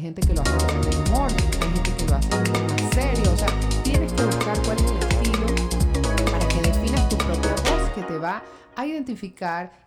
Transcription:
0.22 D#1 C#5 F5 A#5, kick, shaker
0.36 shaker
0.45 D#2 C#4 F4 F#4 A#4 D#5, open hi-hat
0.60 closed hi-hat, shaker
0.69 cross-stick, shaker
0.83 kick, closed hi-hat, shaker
0.92 open hi-hat
1.06 D#1, kick, closed hi-hat, shaker
1.15 shaker
1.29 closed hi-hat, shaker
1.38 D#2, finger snap, kick, open hi-hat
1.52 D#1, finger snap, closed hi-hat, shaker
1.62 cross-stick, shaker
1.76 closed hi-hat, shaker
1.85 finger snap, open hi-hat
1.99 D#1, closed hi-hat, shaker
2.08 G#1 B3 D#5 F#5 A#5, kick, shaker
2.22 closed hi-hat, shaker
2.31 G#2 B3 F#4 G#4 A#4 D#5, open hi-hat
2.46 finger snap, closed hi-hat, shaker
2.55 cross-stick, shaker
2.69 closed hi-hat, shaker
2.78 finger snap, open hi-hat
2.92 G#1, finger snap, kick, closed hi-hat, shaker
3.01 shaker
3.15 open hi-hat, shaker
3.24 G#2, kick, open hi-hat
3.39 G#1, closed hi-hat, shaker
3.48 cross-stick, shaker
3.62 closed hi-hat, shaker
3.71 open hi-hat
3.85 G#1, closed hi-hat, shaker
3.94 A#1 C#4 G#4 C5 F5 G#5 C6, kick, shaker
4.08 shaker
4.17 A#2 C#4 F4 G#4 A#4 C5, open hi-hat
4.32 closed hi-hat, shaker
4.41 cross-stick, shaker
4.55 kick, closed hi-hat, shaker
4.64 open hi-hat
4.78 A#1, kick, closed hi-hat, shaker
4.87 shaker
5.01 F4 G#4, closed hi-hat, shaker
5.11 A#2, finger snap, kick, open hi-hat
5.25 A#1, finger snap, closed hi-hat, shaker
5.34 cross-stick, shaker
5.48 C#4 A#4, closed hi-hat, shaker
5.57 finger snap, open hi-hat
5.71 A#1, closed hi-hat, shaker
5.80 C#2 D#5 B5, kick, shaker
5.95 C#4 A#4, closed hi-hat, shaker
6.04 G#1 D#4 E4 G#4 B4 C#5, open hi-hat
6.18 E4 C#5, finger snap, closed hi-hat, shaker
6.27 cross-stick, shaker
6.41 B4 D#5, closed hi-hat, shaker
6.50 finger snap, open hi-hat
6.64 C#2 C#5 E5, finger snap, kick, closed hi-hat, shaker
6.73 shaker
6.87 open hi-hat, shaker
6.97 G#1 D#5 F#5, kick, open hi-hat
7.11 C#2, closed hi-hat, shaker
7.20 cross-stick, shaker
7.34 closed hi-hat, shaker
7.43 D#4 E4 G#4 B4 C#5, open hi-hat
7.57 C#2, closed hi-hat, shaker
7.66 D#1 C#4 F4 F#4 A#4 C#5 D#5 F5 F#5 A#5, snare, clap

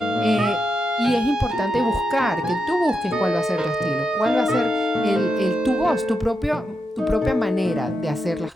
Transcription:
Already playing: G2 A3 D#4 A4 F5
0.15 A2
0.37 A#2 G#4 F5
1.06 F3 G#5
1.53 F4 A#5
1.75 F3 G#4
2.20 D4
2.43 F3 A#5
2.91 G#5
3.11 F2 A4 D#5
3.58 A#4 C5 D#5
3.80 F3
4.26 D#4 F5
4.48 C3 A4 F5
4.95 A3
5.16 F3 C5
5.84 F2 A4
6.53 F3
6.98 D#4
7.21 C3 A4
7.65 A3
7.88 F3

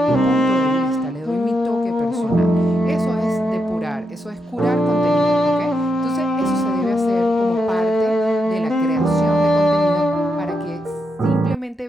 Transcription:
Already playing: A#2 F3 C4 D4 A4
0.08 C3 G3 A#3 D4
0.13 C4 D#4
1.26 A#3
2.11 C4
2.17 A#3
2.22 A3
2.28 F2 F3 G3 A#3
2.33 A3 D#4
4.57 A#2 F3 C4 D4 A4
5.72 C4
6.41 G3 D4
6.83 A#3
7.57 A3
8.70 C4
8.95 E2 E3
9.01 G3 A#3 D4
9.06 D4
10.12 E4
10.49 G4
10.85 A#4
11.19 A2 E3 G3 A#3
11.24 C#4

